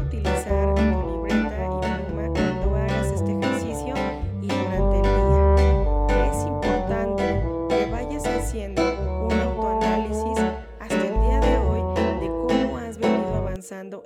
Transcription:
Already playing: D2
0.25 F#3 G3 B3 D4
0.48 D2 G3
0.76 G3 A3 D4
0.91 F#3
1.02 A1 E3
1.29 G3 A3 D4
1.43 D3
1.54 D2 F#3
1.82 F#3 A3 D4
2.02 F#3
2.09 D2 E3
2.35 C2 F#3 A3 D4
2.62 C2 G3
2.88 G3 C4 D4
3.15 G2 E3
3.42 G3 C4 D4
3.69 C2 D3
3.95 G3 C4 D4
4.22 G2
4.49 G3 C4 D4
4.55 F#3
4.74 G1 G3
5.04 G3 B3 D4
5.28 D2
5.57 G3 B3 D4
5.80 G1
5.85 D3
6.09 G3 B3 D4
6.33 F#1
6.62 E1 F#3 G3 B3 D4
6.87 E1 G3
7.18 G3 B3 E4
7.42 B1 E3
7.70 G3 B3 E4
7.89 E3
7.94 E1 D3
8.24 G3 B3 E4
8.48 B1
8.77 G3 B3 E4
8.82 E3
8.96 G3
9.02 D2 F#3
9.30 F#3 A3 D4
9.55 A1 A3
9.81 F#3 A3 D4
10.08 D2 A3
10.36 F#3 A3 D4
10.61 A1
10.90 F#3 G3 A3 D4
11.11 A1 A3
11.42 E3 A3 C4
11.63 F#3
11.68 E2
11.96 E3 A3 C4
12.18 A1 E3
12.49 E3 A3 C4
12.74 E2
13.02 E3 F#3 A3 C4
13.28 G1

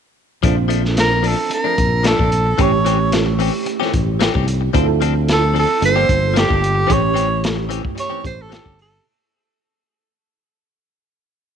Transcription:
0.43 A#1 F3 A3 C4 D4 F4, kick, closed hi-hat
0.57 muted clean electric guitar stroke
0.68 F3 A3 D4, closed hi-hat
0.83 muted clean electric guitar stroke, snare
0.97 A#4, snare, closed hi-hat
1.10 muted clean electric guitar stroke
1.23 F3 A3 D4, open hi-hat
1.27 A4
1.37 muted clean electric guitar stroke
1.50 muted clean electric guitar stroke, closed hi-hat
1.54 A#4
1.64 F3 A3 D4
1.77 A#1, muted clean electric guitar stroke, kick, closed hi-hat
2.03 F3 A3 D4, snare, closed hi-hat
2.08 A4
2.18 A#1 A3 D4, kick
2.31 muted clean electric guitar stroke, closed hi-hat
2.46 muted clean electric guitar stroke
2.58 A1 E3 A3 C4 C#4 E4 G4, kick, closed hi-hat
2.62 C#5
2.73 muted clean electric guitar stroke
2.85 E3 C4 C#4 G4, closed hi-hat
2.99 muted clean electric guitar stroke
3.12 snare, closed hi-hat
3.26 muted clean electric guitar stroke
3.39 E3 C4 C#4 G4, open hi-hat
3.53 muted clean electric guitar stroke
3.66 muted clean electric guitar stroke, closed hi-hat
3.80 E3 C4 C#4 G4, snare
3.93 A1, muted clean electric guitar stroke, kick, closed hi-hat
4.20 E3 C4 C#4 G4, snare, closed hi-hat
4.34 C2 C4 C#4 G4, kick
4.47 muted clean electric guitar stroke, closed hi-hat
4.61 muted clean electric guitar stroke
4.73 D2 F3 C4 D4 E4 F4 A4, kick, closed hi-hat
4.88 muted clean electric guitar stroke
5.01 F3 C4 D4 A4, closed hi-hat
5.15 muted clean electric guitar stroke
5.28 snare, closed hi-hat
5.33 A4
5.41 muted clean electric guitar stroke
5.54 F3 C4 D4 A4, open hi-hat
5.59 A4
5.69 muted clean electric guitar stroke
5.81 G1 A#3 D4 F4 A4, muted clean electric guitar stroke, closed hi-hat
5.85 C5
5.96 F3 A#3 D4 G4
6.09 G1, kick, closed hi-hat
6.34 F3 A#3 D4 G4, snare, closed hi-hat
6.39 G4
6.48 G1 A#3 D4 G4, kick
6.61 muted clean electric guitar stroke, closed hi-hat
6.75 muted clean electric guitar stroke
6.87 A1 E3 A3 C4 C#4 E4 G4, kick, closed hi-hat
6.91 G4 C#5
7.02 muted clean electric guitar stroke
7.14 E3 C4 C#4 G4, closed hi-hat
7.29 muted clean electric guitar stroke
7.44 snare, closed hi-hat
7.56 muted clean electric guitar stroke
7.69 E3 C4 C#4 G4, closed hi-hat
7.83 muted clean electric guitar stroke, kick
7.95 muted clean electric guitar stroke, closed hi-hat
8.00 C#5
8.10 E3 C4 C#4 G4
8.23 A1 C4 C#4 E4 G4 C5, muted clean electric guitar stroke, kick, closed hi-hat
8.42 A4
8.49 E3 C4 C#4 G4, snare, closed hi-hat
8.54 A4
8.64 G1 C4 C#4 G4, kick
8.76 muted clean electric guitar stroke, open hi-hat
8.82 A4
8.91 muted clean electric guitar stroke

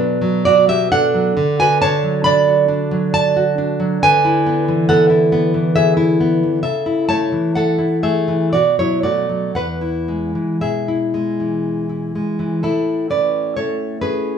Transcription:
Already playing: B2 F#3 B3 B4
0.00 D4
0.22 F#3
0.45 F#4 D5
0.68 B3 G4 E5
0.92 D4 A4 F#5
1.14 F#3
1.37 D3
1.59 F#4 B4 G#5
1.82 D4 C#5 A5
2.03 F#3
2.24 D4 D5 B5
2.48 F#4
2.68 D4
2.91 F#3
3.14 D5 A5
3.37 F#4
3.58 D4
3.80 F#3
4.03 D3 B4 G#5
4.25 E4
4.46 B3
4.68 E3
4.89 B3 A4 F#5
5.10 E4
5.32 B3
5.54 E3
5.76 G#4 E5
5.97 E4
6.20 B3
6.43 E3
6.63 C#3 A4 E5
6.86 E4
7.09 A3 C#5 A5
7.32 E3
7.55 A3 A4 F#5
7.79 E4
8.03 A3 G#4 E5
8.28 E3
8.53 B2 F#4 D5
8.79 F#3 E4 C#5
9.03 A3 F#4 D5
9.29 F#3
9.55 E2 B4 F#5
9.81 E4
10.08 G#3
10.35 E3
10.61 B2 G#4 E5
10.88 E4
11.14 G#3
11.40 E3
11.89 E4
12.16 G#3
12.39 E3
12.63 A2 E4 A4
13.10 C#4 B4 D5
13.57 A3 A4 C#5
14.01 C#4 G#4 B4

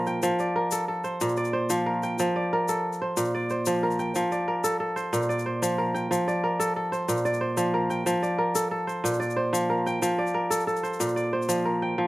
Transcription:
Already playing: A#2 F3 A#4 C5 D5
0.06 G5, shaker
0.22 F3, shaker
0.39 D5, shaker
0.56 A#4
0.71 A4, shaker
0.88 A4
1.04 C5, shaker
1.21 A#2, shaker
1.29 shaker
1.36 D5, shaker
1.45 shaker
1.53 C5
1.70 F3, shaker
1.86 A#4
2.03 G5, shaker
2.19 F3, shaker
2.36 D5
2.53 A#4
2.68 A4, shaker
2.93 shaker
3.02 C5
3.17 A#2, shaker
3.25 shaker
3.35 D5
3.50 C5, shaker
3.66 F3, shaker
3.83 A#4
3.91 shaker
3.99 G5, shaker
4.15 F3, shaker
4.32 D5, shaker
4.48 A#4
4.64 A4, shaker
4.80 A4
4.96 C5, shaker
5.13 A#2, shaker
5.22 shaker
5.29 D5, shaker
5.39 shaker
5.46 C5
5.62 F3, shaker
5.78 A#4
5.94 G5, shaker
6.11 F3, shaker
6.28 D5, shaker
6.44 A#4
6.60 A4, shaker
6.76 A4
6.92 C5, shaker
7.08 A#2, shaker
7.17 shaker
7.25 D5, shaker
7.33 shaker
7.41 C5
7.57 F3, shaker
7.74 A#4
7.90 G5, shaker
8.06 F3, shaker
8.22 D5, shaker
8.38 A#4
8.55 A4, shaker
8.71 A4
8.87 C5, shaker
9.04 A#2, shaker
9.13 shaker
9.20 D5, shaker
9.30 shaker
9.36 C5
9.53 F3, shaker
9.70 A#4
9.86 G5, shaker
10.02 F3, shaker
10.18 D5
10.27 shaker
10.34 A#4
10.50 A4, shaker
10.60 shaker
10.67 A4, shaker
10.76 shaker
10.83 C5, shaker
10.93 shaker
11.00 A#2, shaker
11.08 shaker
11.16 D5, shaker
11.33 C5
11.42 shaker
11.49 F3, shaker
11.65 A#4
11.82 G5
11.98 F3

